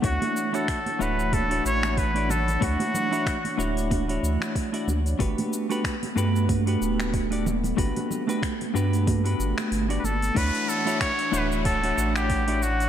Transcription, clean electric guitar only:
X:1
M:4/4
L:1/16
Q:"Swing 16ths" 1/4=93
K:D
V:1 name="Clean electric guitar"
[A,DEFc]3 [A,DEFc]2 z [A,DEFc]3 [A,DEFc]4 [A,DEFd] z2 | [A,DEFc]3 [A,DEFc]2 z [A,DEFc]3 [A,DEFc]4 [A,DEFd] z2 | [A,DFGB]3 [A,DFGB]2 z [A,DFGB]3 [A,DFGB]4 [A,DFGd] z2 | [A,DFGB]3 [A,DFGB]2 z [A,DFGB]3 [A,DFGB]4 [A,DFGd] z2 |
[A,DEFc]3 [A,DEFc]2 z [A,DEFc]3 [A,DEFc]4 [A,DEFd] z2 |]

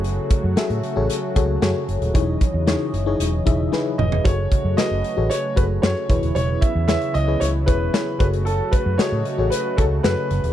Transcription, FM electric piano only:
X:1
M:4/4
L:1/16
Q:1/4=114
K:F#dor
V:1 name="FM electric piano"
[FGAc]3 z [FGAe]2 z [FGAc]2 z [FGAc]2 [FGAc]3 z | [DEGc]3 z [DEGc]2 z [DEGc]2 z [DEGe]2 [DEGB]3 z | [FGAc]3 z [FGAB]2 z [FGAc]2 z [FGAc]2 [FGAc]2 [EGBc]2- | [EGBc]3 z [EGBc]2 z [EGBc]2 z [EGBc]2 [EGBc]2 [FGAc]2- |
[FGAc]3 z [FGAd]2 z [FGAc]2 z [FGAc]2 [FGAB]3 z |]
V:2 name="FM electric piano" clef=bass
z16 | E,6 z8 z2 | z12 z2 E,2- | E,4 z12 |
z16 |]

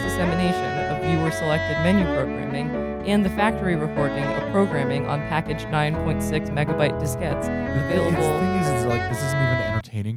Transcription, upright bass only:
X:1
M:4/4
L:1/8
Q:"Swing 16ths" 1/4=122
K:F#m
V:1 name="Upright bass" clef=bass
F,,,2 F,,, E,,, F,,, F,,, F,,, F,,, | D,,2 D,, C,, D,, D,, D,, D,, | A,,,2 A,,, G,,, A,,, A,,, A,,, A,,, | E,,,2 E,,, E,,, E,,, E,,, E,,, E,,, |
F,,,2 F,,, E,,, F,,, F,,, F,,, F,,, |]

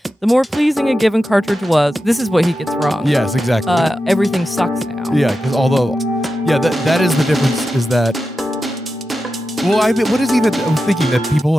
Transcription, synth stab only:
X:1
M:4/4
L:1/16
Q:"Swing 16ths" 1/4=126
K:Gm
V:1 name="Synth stab"
z6 [B,DGA]2 z8 | z6 [B,DGA]4 [B,DGA] z4 z | z6 [B,DGA]2 z8 | z6 [B,DGA]4 [B,DGA] z4 z |
z6 [B,DGA]2 z8 | z6 [B,DGA]4 [B,DGA] z4 z |]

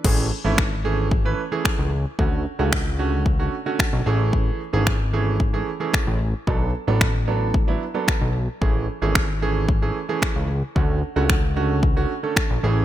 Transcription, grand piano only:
X:1
M:4/4
L:1/16
Q:1/4=112
K:A
V:1 name="Grand piano"
[E,A,CG]2 z [E,A,CE]2 z [E,A,CG]2 z [E,A,CB] z [E,A,CG]3 z2 | [D,A,CF]2 z [D,A,CF]2 z [D,A,CF]2 z [D,A,CF] z [D,A,CF]3 [E,A,CG]2- | [E,A,CG]2 z [E,A,CG]2 z [E,A,CG]2 z [E,A,CG] z [E,A,CG]3 z2 | [F,B,DA]2 z [F,B,DA]2 z [F,B,DA]2 z [F,B,DE] z [F,B,DA]3 z2 |
[E,A,CG]2 z [E,A,CG]2 z [E,A,CG]2 z [E,A,CG] z [E,A,CG]3 z2 | [D,A,CF]2 z [D,A,CF]2 z [D,A,CF]2 z [D,A,CF] z [D,A,CA]3 [E,A,CG]2 |]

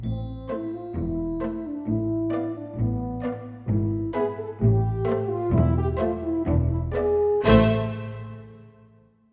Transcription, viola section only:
X:1
M:4/4
L:1/8
Q:1/4=130
K:Am
V:1 name="Viola section"
z2 A,2 z2 A,2 | z2 B,2 z2 B,2 | z2 B,2 z2 A,2 | z2 A,2 z2 B,2 |
A, z6 z |]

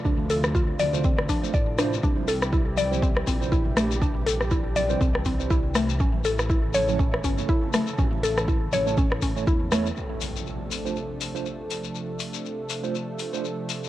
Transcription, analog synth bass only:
X:1
M:4/4
L:1/8
Q:"Swing 16ths" 1/4=121
K:Dm
V:1 name="Analog synth bass" clef=bass
D,,3 D,,2 F,, A,,,2 | C,,4- C,, B,,,3- | B,,,4 C,,4 | A,,,4- A,,, G,,, z2 |
A,,,3 A,,,3 E,,,2 | z8 | z8 |]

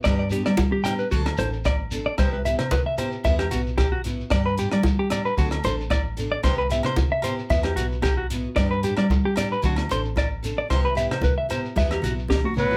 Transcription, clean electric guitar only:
X:1
M:4/4
L:1/16
Q:1/4=113
K:G
V:1 name="Clean electric guitar"
d d G d z G g B F z c z d z2 d | c B e c B e c z e G F z G F z2 | d B G d z G d B F z c z d z2 d | c B e c z e c z e G F z G F z2 |
d B G d z G d B F z c z d z2 d | c B e c B e c z e G F z G F z2 |]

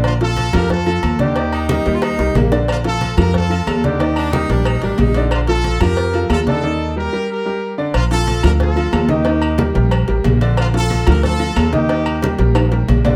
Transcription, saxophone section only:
X:1
M:4/4
L:1/16
Q:1/4=182
K:Bb
V:1 name="Saxophone section"
z16 | z2 E2 E3 F E4 B,3 z | z16 | z2 D2 E2 D2 E2 D2 E3 z |
z16 | z16 | z16 | z16 |
z16 | z16 |]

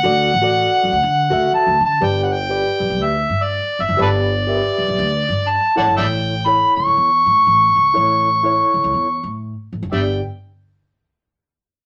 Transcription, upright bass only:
X:1
M:4/4
L:1/16
Q:"Swing" 1/4=121
K:G
V:1 name="Upright bass" clef=bass
D,,2 A,,,3 z F,, D,, D,2 D,,2 z D,, D,2 | G,,,4- G,,, z B,,, B,,, D,,2 G,,3 z G,,, F,,, | G,,,4- G,,, z B,,, B,,, D,,2 G,,3 z A,,, G,,, | A,,,4- A,,, z ^C,, C,, E,,2 A,,2 A,,,2 C,,2 |
A,,,4- A,,, z ^C,, C,, E,,2 A,,3 z A,,, F,,, | G,,,2 z12 z2 |]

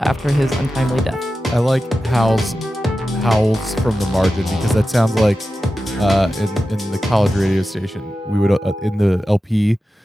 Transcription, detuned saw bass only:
X:1
M:4/4
L:1/16
Q:"Swing 16ths" 1/4=129
K:Em
V:1 name="Detuned saw bass" clef=bass
E,,,4 G,,,3 E,,,2 z6 z | z12 z2 G,,,2 | C,,4 E,,3 C,,2 z6 z | z12 C,,2 E,,,2 |
z16 |]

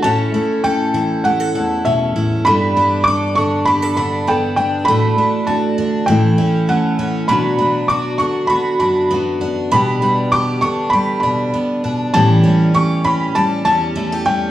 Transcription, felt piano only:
X:1
M:4/4
L:1/16
Q:1/4=99
K:Amix
V:1 name="Felt piano"
a4 g4 f4 e3 z | b4 d'2 c'2 b2 b2 g2 g2 | b4 a4 g4 f3 z | b4 d'2 c'2 b2 b2 z4 |
b4 d'2 c'2 b2 b2 z4 | a4 c'2 b2 a2 a4 g2 |]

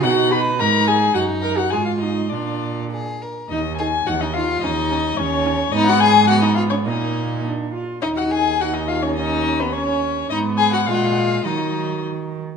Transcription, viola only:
X:1
M:2/4
L:1/16
Q:1/4=105
K:Ebm
V:1 name="Viola"
^F2 =B2 _B2 A2 | G2 B G A F E2 | =D4 z4 | E2 E2 E2 E2 |
D2 D2 D2 D2 | C4 C4 | B,4 =D2 F2 | E4 E4 |
^C4 C4 | C4 A,4 | G,6 z2 |]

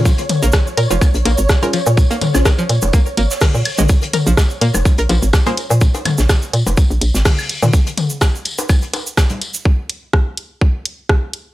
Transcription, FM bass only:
X:1
M:4/4
L:1/16
Q:"Swing 16ths" 1/4=125
K:Bbm
V:1 name="FM bass" clef=bass
z3 B,,, z2 B,, F,,, z B,,, B,,, A,,, z3 B,, | z3 B,,, z2 B,, F,,, z2 A,,, z2 B,, z B,,, | z3 B,,, z2 B,, F,,, z B,,, B,,, A,,, z3 B,, | z3 B,,, z2 B,, F,,, z B,,, B,,, A,,, z3 B,, |
z16 | z16 |]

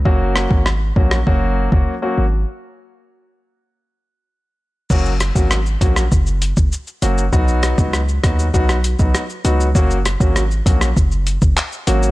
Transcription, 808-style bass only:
X:1
M:4/4
L:1/16
Q:1/4=99
K:F#
V:1 name="808-style bass" clef=bass
F,,,3 G,,,3 A,,,2 F,,,3 F,,, z2 G,,,2 | z16 | F,,,3 G,,,3 A,,,2 F,,,3 F,,, z2 F,,,2 | B,,,3 C,,3 D,,2 B,,,3 B,,, z2 C,,2 |
F,,,3 G,,,3 A,,,2 F,,,3 F,,, z2 G,,,2 |]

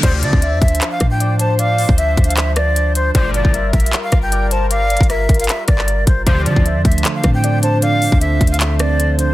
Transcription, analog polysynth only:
X:1
M:4/4
L:1/8
Q:1/4=154
K:Dm
V:1 name="Analog polysynth" clef=bass
[D,,C,F,]2 z6 | z8 | [D,,B,,F,]2 z6 | z8 |
[D,,C,F,]2 z6 | z8 |]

